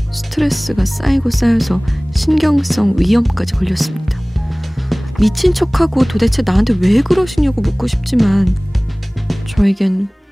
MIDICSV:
0, 0, Header, 1, 3, 480
1, 0, Start_track
1, 0, Key_signature, -3, "major"
1, 0, Tempo, 548948
1, 1888, Time_signature, 4, 2, 24, 8
1, 8413, End_track
2, 0, Start_track
2, 0, Title_t, "Fingered electric bass"
2, 0, Program_c, 0, 33
2, 0, Note_on_c, 0, 32, 103
2, 276, Note_off_c, 0, 32, 0
2, 327, Note_on_c, 0, 32, 64
2, 634, Note_off_c, 0, 32, 0
2, 688, Note_on_c, 0, 31, 84
2, 892, Note_off_c, 0, 31, 0
2, 930, Note_on_c, 0, 29, 81
2, 1133, Note_off_c, 0, 29, 0
2, 1170, Note_on_c, 0, 31, 93
2, 1374, Note_off_c, 0, 31, 0
2, 1402, Note_on_c, 0, 36, 87
2, 1609, Note_off_c, 0, 36, 0
2, 1642, Note_on_c, 0, 38, 82
2, 1849, Note_off_c, 0, 38, 0
2, 1888, Note_on_c, 0, 39, 94
2, 2093, Note_off_c, 0, 39, 0
2, 2120, Note_on_c, 0, 41, 85
2, 2532, Note_off_c, 0, 41, 0
2, 2608, Note_on_c, 0, 39, 77
2, 2812, Note_off_c, 0, 39, 0
2, 2848, Note_on_c, 0, 41, 80
2, 3053, Note_off_c, 0, 41, 0
2, 3092, Note_on_c, 0, 39, 87
2, 3295, Note_off_c, 0, 39, 0
2, 3324, Note_on_c, 0, 51, 99
2, 3531, Note_off_c, 0, 51, 0
2, 3567, Note_on_c, 0, 34, 79
2, 3773, Note_off_c, 0, 34, 0
2, 3813, Note_on_c, 0, 39, 103
2, 4118, Note_off_c, 0, 39, 0
2, 4168, Note_on_c, 0, 36, 78
2, 4476, Note_off_c, 0, 36, 0
2, 4534, Note_on_c, 0, 34, 87
2, 4737, Note_off_c, 0, 34, 0
2, 4774, Note_on_c, 0, 36, 97
2, 4977, Note_off_c, 0, 36, 0
2, 5016, Note_on_c, 0, 38, 87
2, 5218, Note_off_c, 0, 38, 0
2, 5254, Note_on_c, 0, 29, 89
2, 5457, Note_off_c, 0, 29, 0
2, 5489, Note_on_c, 0, 31, 91
2, 5694, Note_off_c, 0, 31, 0
2, 5733, Note_on_c, 0, 32, 96
2, 5937, Note_off_c, 0, 32, 0
2, 5970, Note_on_c, 0, 34, 81
2, 6380, Note_off_c, 0, 34, 0
2, 6452, Note_on_c, 0, 32, 79
2, 6692, Note_on_c, 0, 36, 90
2, 6705, Note_off_c, 0, 32, 0
2, 6897, Note_off_c, 0, 36, 0
2, 6934, Note_on_c, 0, 34, 92
2, 7138, Note_off_c, 0, 34, 0
2, 7162, Note_on_c, 0, 32, 88
2, 7371, Note_off_c, 0, 32, 0
2, 7408, Note_on_c, 0, 31, 89
2, 7615, Note_off_c, 0, 31, 0
2, 7653, Note_on_c, 0, 32, 89
2, 7960, Note_off_c, 0, 32, 0
2, 8007, Note_on_c, 0, 32, 92
2, 8316, Note_off_c, 0, 32, 0
2, 8372, Note_on_c, 0, 31, 81
2, 8413, Note_off_c, 0, 31, 0
2, 8413, End_track
3, 0, Start_track
3, 0, Title_t, "Drums"
3, 208, Note_on_c, 9, 42, 78
3, 295, Note_off_c, 9, 42, 0
3, 329, Note_on_c, 9, 38, 38
3, 417, Note_off_c, 9, 38, 0
3, 450, Note_on_c, 9, 38, 102
3, 450, Note_on_c, 9, 42, 98
3, 538, Note_off_c, 9, 38, 0
3, 538, Note_off_c, 9, 42, 0
3, 689, Note_on_c, 9, 36, 75
3, 691, Note_on_c, 9, 42, 62
3, 776, Note_off_c, 9, 36, 0
3, 778, Note_off_c, 9, 42, 0
3, 929, Note_on_c, 9, 36, 88
3, 929, Note_on_c, 9, 42, 67
3, 1016, Note_off_c, 9, 42, 0
3, 1017, Note_off_c, 9, 36, 0
3, 1169, Note_on_c, 9, 42, 72
3, 1170, Note_on_c, 9, 36, 84
3, 1257, Note_off_c, 9, 42, 0
3, 1258, Note_off_c, 9, 36, 0
3, 1399, Note_on_c, 9, 42, 75
3, 1407, Note_on_c, 9, 38, 109
3, 1486, Note_off_c, 9, 42, 0
3, 1495, Note_off_c, 9, 38, 0
3, 1643, Note_on_c, 9, 36, 86
3, 1643, Note_on_c, 9, 42, 61
3, 1731, Note_off_c, 9, 36, 0
3, 1731, Note_off_c, 9, 42, 0
3, 1883, Note_on_c, 9, 42, 84
3, 1886, Note_on_c, 9, 36, 116
3, 1971, Note_off_c, 9, 42, 0
3, 1973, Note_off_c, 9, 36, 0
3, 2004, Note_on_c, 9, 38, 32
3, 2091, Note_off_c, 9, 38, 0
3, 2124, Note_on_c, 9, 42, 71
3, 2211, Note_off_c, 9, 42, 0
3, 2245, Note_on_c, 9, 38, 38
3, 2332, Note_off_c, 9, 38, 0
3, 2364, Note_on_c, 9, 38, 95
3, 2364, Note_on_c, 9, 42, 106
3, 2452, Note_off_c, 9, 38, 0
3, 2452, Note_off_c, 9, 42, 0
3, 2607, Note_on_c, 9, 36, 76
3, 2607, Note_on_c, 9, 42, 62
3, 2694, Note_off_c, 9, 36, 0
3, 2694, Note_off_c, 9, 42, 0
3, 2844, Note_on_c, 9, 42, 62
3, 2849, Note_on_c, 9, 36, 94
3, 2931, Note_off_c, 9, 42, 0
3, 2937, Note_off_c, 9, 36, 0
3, 3092, Note_on_c, 9, 36, 89
3, 3092, Note_on_c, 9, 42, 64
3, 3179, Note_off_c, 9, 36, 0
3, 3180, Note_off_c, 9, 42, 0
3, 3320, Note_on_c, 9, 42, 73
3, 3328, Note_on_c, 9, 38, 92
3, 3407, Note_off_c, 9, 42, 0
3, 3416, Note_off_c, 9, 38, 0
3, 3568, Note_on_c, 9, 36, 88
3, 3572, Note_on_c, 9, 46, 37
3, 3655, Note_off_c, 9, 36, 0
3, 3660, Note_off_c, 9, 46, 0
3, 3812, Note_on_c, 9, 36, 105
3, 3813, Note_on_c, 9, 42, 78
3, 3899, Note_off_c, 9, 36, 0
3, 3901, Note_off_c, 9, 42, 0
3, 3937, Note_on_c, 9, 38, 31
3, 4024, Note_off_c, 9, 38, 0
3, 4053, Note_on_c, 9, 42, 72
3, 4141, Note_off_c, 9, 42, 0
3, 4174, Note_on_c, 9, 38, 36
3, 4262, Note_off_c, 9, 38, 0
3, 4299, Note_on_c, 9, 38, 106
3, 4299, Note_on_c, 9, 42, 101
3, 4387, Note_off_c, 9, 38, 0
3, 4387, Note_off_c, 9, 42, 0
3, 4534, Note_on_c, 9, 36, 88
3, 4538, Note_on_c, 9, 42, 66
3, 4621, Note_off_c, 9, 36, 0
3, 4625, Note_off_c, 9, 42, 0
3, 4773, Note_on_c, 9, 42, 74
3, 4774, Note_on_c, 9, 36, 86
3, 4860, Note_off_c, 9, 42, 0
3, 4861, Note_off_c, 9, 36, 0
3, 5015, Note_on_c, 9, 42, 74
3, 5016, Note_on_c, 9, 36, 79
3, 5102, Note_off_c, 9, 42, 0
3, 5103, Note_off_c, 9, 36, 0
3, 5246, Note_on_c, 9, 42, 73
3, 5255, Note_on_c, 9, 38, 108
3, 5333, Note_off_c, 9, 42, 0
3, 5342, Note_off_c, 9, 38, 0
3, 5489, Note_on_c, 9, 36, 88
3, 5490, Note_on_c, 9, 42, 60
3, 5576, Note_off_c, 9, 36, 0
3, 5577, Note_off_c, 9, 42, 0
3, 5730, Note_on_c, 9, 42, 81
3, 5732, Note_on_c, 9, 36, 109
3, 5818, Note_off_c, 9, 42, 0
3, 5819, Note_off_c, 9, 36, 0
3, 5856, Note_on_c, 9, 38, 35
3, 5944, Note_off_c, 9, 38, 0
3, 5974, Note_on_c, 9, 42, 77
3, 6061, Note_off_c, 9, 42, 0
3, 6092, Note_on_c, 9, 38, 39
3, 6179, Note_off_c, 9, 38, 0
3, 6213, Note_on_c, 9, 38, 105
3, 6213, Note_on_c, 9, 42, 105
3, 6301, Note_off_c, 9, 38, 0
3, 6301, Note_off_c, 9, 42, 0
3, 6451, Note_on_c, 9, 42, 66
3, 6452, Note_on_c, 9, 36, 85
3, 6538, Note_off_c, 9, 42, 0
3, 6539, Note_off_c, 9, 36, 0
3, 6690, Note_on_c, 9, 42, 70
3, 6693, Note_on_c, 9, 36, 79
3, 6778, Note_off_c, 9, 42, 0
3, 6781, Note_off_c, 9, 36, 0
3, 6931, Note_on_c, 9, 42, 74
3, 6935, Note_on_c, 9, 36, 94
3, 7018, Note_off_c, 9, 42, 0
3, 7022, Note_off_c, 9, 36, 0
3, 7164, Note_on_c, 9, 42, 78
3, 7172, Note_on_c, 9, 38, 103
3, 7251, Note_off_c, 9, 42, 0
3, 7260, Note_off_c, 9, 38, 0
3, 7408, Note_on_c, 9, 42, 53
3, 7409, Note_on_c, 9, 36, 85
3, 7496, Note_off_c, 9, 36, 0
3, 7496, Note_off_c, 9, 42, 0
3, 7649, Note_on_c, 9, 42, 90
3, 7652, Note_on_c, 9, 36, 108
3, 7737, Note_off_c, 9, 42, 0
3, 7739, Note_off_c, 9, 36, 0
3, 7768, Note_on_c, 9, 38, 31
3, 7856, Note_off_c, 9, 38, 0
3, 7893, Note_on_c, 9, 42, 82
3, 7980, Note_off_c, 9, 42, 0
3, 8010, Note_on_c, 9, 38, 37
3, 8097, Note_off_c, 9, 38, 0
3, 8131, Note_on_c, 9, 38, 100
3, 8131, Note_on_c, 9, 42, 105
3, 8219, Note_off_c, 9, 38, 0
3, 8219, Note_off_c, 9, 42, 0
3, 8371, Note_on_c, 9, 36, 82
3, 8371, Note_on_c, 9, 42, 57
3, 8413, Note_off_c, 9, 36, 0
3, 8413, Note_off_c, 9, 42, 0
3, 8413, End_track
0, 0, End_of_file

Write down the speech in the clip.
스트레스가 쌓이고 쌓여서 신경성 위염까지 걸렸습니다. 미친 척하고 도대체 나한테 왜 그러시냐고 묻고 싶지만 저에겐